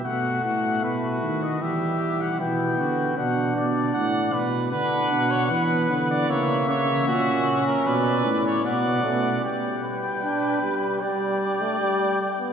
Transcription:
X:1
M:4/4
L:1/16
Q:1/4=76
K:Bphr
V:1 name="Trumpet"
f2 f2 B3 ^d e3 f g4 | f2 d4- d z f8 | e8 d4 f4 | [K:G] g8 g8 |]
V:2 name="Trumpet"
F4 F4 G4 E2 F2 | F3 z f2 B2 B3 ^c B3 d | ^c2 c2 F3 ^A B3 c d4 | [K:G] d2 B6 d8 |]
V:3 name="Trombone"
A,8 G,4 B,4 | D6- D z D4 B,4 | ^A,4 ^C8 B,2 =A,2 | [K:G] G,4 D2 G,2 G,3 A, G,3 B, |]
V:4 name="Tuba" clef=bass
B,,2 A,,2 B,,2 ^D,2 E,4 B,,2 =D,2 | B,,2 B,,2 A,,2 B,,2 D,2 B,,2 E,2 D,2 | ^C,2 C,2 ^A,,2 z2 B,,2 =A,,2 B,,2 B,,2 | [K:G] z16 |]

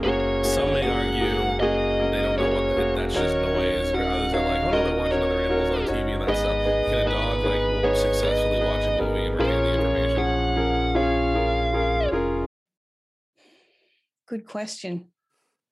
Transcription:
X:1
M:4/4
L:1/16
Q:1/4=77
K:F#
V:1 name="Lead electric guitar"
c4 f4 d4 c3 z | c4 f2 e2 d2 c4 z2 | d4 B4 c2 d4 z2 | c4 f4 e6 z2 |]
V:2 name="Grand piano"
[A,CFG]2 [A,CFG]2 [A,CFG]2 [A,CFG]2 [A,CFG]2 [A,CFA]2 [A,CFG]2 [A,CFG]2 | [CDFA]2 [CDFA]2 [CDFA]2 [CDFc]2 [CDFA]2 [CDFA]2 [CDFA]2 [CDFc]2 | [B,DGB]2 [B,DGB]2 [B,DGB]2 [B,DGB]2 [B,DGB]2 [B,DGB]2 [B,DGB]2 [B,DGA]2 | [CEGA]2 [CEGA]2 [E,CGc]2 [E,CGA]2 [CEGc]2 [CEGA]2 [CEGA]2 [CEGA]2 |]
V:3 name="Grand piano" clef=bass
z16 | D,6 z8 z2 | G,,6 z8 z2 | A,,6 z8 z2 |]
V:4 name="Sub bass" clef=bass
F,,,3 F,,,8- F,,,3 E,,,2 | D,,,3 D,,,8- D,,,3 F,,,2 | G,,,3 G,,,8- G,,,3 G,,,2 | A,,,3 A,,,8- A,,,3 E,,,2 |]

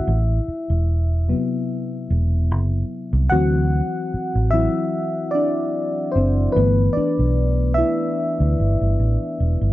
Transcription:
X:1
M:4/4
L:1/16
Q:"Swing 16ths" 1/4=74
K:Ador
V:1 name="FM electric piano"
[Ee]8- [Ee]2 z6 | [Ff]6 [Ee]4 [Dd]4 [Cc]2 | [B,B]2 [Dd]4 [Ee]8 z2 |]
V:2 name="FM electric piano" clef=bass
z6 [C,F,B,]8- [C,F,B,]2 | [E,F,C]2 z4 [E,F,C]2 z8 | [E,A,B,]16 |]
V:3 name="Fingered electric bass" clef=bass
A,,,2 z E,,,4 z3 E,,,2 F,,,2 z C,, | D,,3 z2 A,,,2 z6 z F,,,2 | G,,,2 z B,,,4 z2 D,, G,,, G,,, A,,, z E,,, G,,, |]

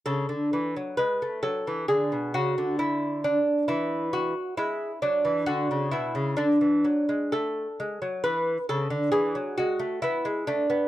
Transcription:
X:1
M:4/4
L:1/16
Q:1/4=67
K:A
V:1 name="Lute"
A4 B2 A2 G2 F2 E2 D2 | E2 F2 E2 D2 F2 E2 D4 | A4 B2 A2 G2 F2 E2 D2 |]
V:2 name="Lute" clef=bass
C, D, E, F, G, A, F, E, D, B,, C, D,4- D, | E,4 G,2 F, E, D, C, B,, C, D, E, F, G, | A,2 G, F, E,2 C, D, E, F, G, A, B, G, A, B, |]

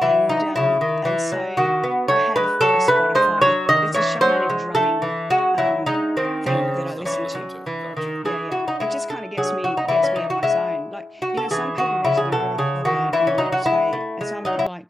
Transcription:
X:1
M:3/4
L:1/16
Q:1/4=112
K:C#m
V:1 name="Lute"
E2 D2 E6- E z | F4 c2 B2 A2 B2 | ^B2 c2 d2 c2 B4 | A4 F2 E2 D2 ^B,2 |
^B,4 C4 z4 | [K:E] G2 F D E2 A2 G2 F D | E C D F E6 F A | G2 F2 E G A2 G2 F2 |
E C D F E6 D E |]
V:2 name="Lute" clef=bass
E,4 C,2 D,2 E,2 F,2 | D,2 B,2 A,2 G,2 F,2 A,2 | G,2 F,2 D,2 E,2 F,2 G,2 | A,2 E,2 G,2 F,2 G,2 D,2 |
C,4 E,2 F,2 E,2 D,2 | [K:E] E,4 G,4 F,4 | E,4 G,8 | E,2 D,2 C,2 B,,2 C,2 D,2 |
E,2 F,2 G,2 A,2 G,2 F,2 |]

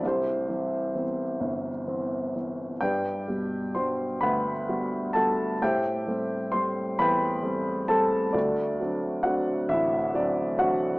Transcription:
X:1
M:6/8
L:1/8
Q:3/8=44
K:G
V:1 name="Grand piano"
[CEGc]2 z4 | [GBdg]2 [cc'] [Bfb]2 [Aa] | [Gceg]2 [cc'] [Bgb]2 [Aa] | [DFAd]2 [Ff] [Ee] d [Ff] |]
V:2 name="Grand piano"
C,, [E,G,C] [E,B,C] G,,, [E,B,C] [E,B,C] | G,, [B,,G,G] [G,DF] D,, [G,B,F] [G,B,F] | A,, [G,A,C] [G,A,C] E,, [G,A,C] [G,A,C] | D,, [F,CD] [F,CD] A,,, [F,CD] [F,CD] |]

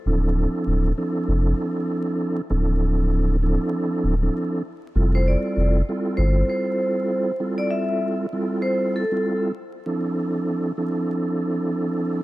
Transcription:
X:1
M:4/4
L:1/16
Q:"Swing 16ths" 1/4=98
K:Dm
V:1 name="Vibraphone"
z16 | z16 | z c d3 z3 c2 c6 | z d e3 z3 c2 A3 z3 |
z16 |]
V:2 name="Tonewheel organ"
[F,CDEA]6 [F,CDEA]8- [F,CDEA] z | [F,CDEA]6 [F,CDEA]4- [F,CDEA] [F,CDEA]3 z2 | [G,CEFA]6 [G,CEFA]8- [G,CEFA] z | [G,CEFA]6 [G,CEFA]4- [G,CEFA] [G,CEFA]3 z2 |
[F,CDEA]6 [F,CDEA]8- [F,CDEA] z |]
V:3 name="Sub bass" clef=bass
D,,,3 z D,,,2 z2 F,,,2 z6 | D,,,6- D,,, z3 D,,,2 z4 | F,,,3 z F,,,2 z2 G,,,2 z6 | z16 |
z16 |]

